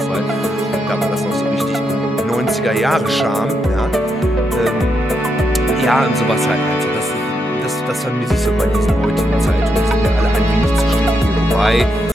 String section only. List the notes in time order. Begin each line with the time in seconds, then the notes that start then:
Already playing: C#3 E4 G#4
3.64 D3
3.84 B3
4.40 F#4
5.11 A4
8.31 E3
8.95 G#4
10.31 C#5